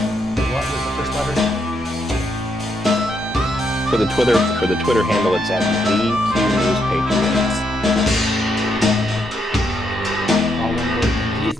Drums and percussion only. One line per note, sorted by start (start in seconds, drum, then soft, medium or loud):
0.37 kick medium
0.37 open hi-hat soft
0.61 open hi-hat medium
1.11 open hi-hat soft
1.36 snare loud
1.36 open hi-hat medium
1.85 open hi-hat soft
2.09 kick loud
2.09 open hi-hat medium
2.60 open hi-hat soft
2.84 snare loud
2.84 open hi-hat medium
3.34 kick medium
3.34 open hi-hat soft
3.59 open hi-hat medium
4.10 open hi-hat soft
4.33 snare loud
4.33 open hi-hat medium
4.84 open hi-hat soft
5.10 snare medium
5.60 snare medium
5.72 snare medium
5.84 snare medium
6.35 snare medium
6.48 snare medium
6.60 snare medium
7.10 snare medium
7.22 snare medium
7.34 snare medium
7.84 snare medium
7.96 snare medium
8.06 kick loud
8.06 crash loud
8.06 crash medium
8.57 crash medium
8.81 snare loud
8.81 crash medium
9.07 snare soft
9.31 crash medium
9.54 kick loud
9.54 crash medium
10.05 crash medium
10.28 snare loud
10.28 crash medium
10.78 crash medium
11.02 kick loud
11.02 crash medium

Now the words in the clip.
what was the first letter? For the Twitter for the Twitter handle, it's at the Q News Patriot. All one word, and V is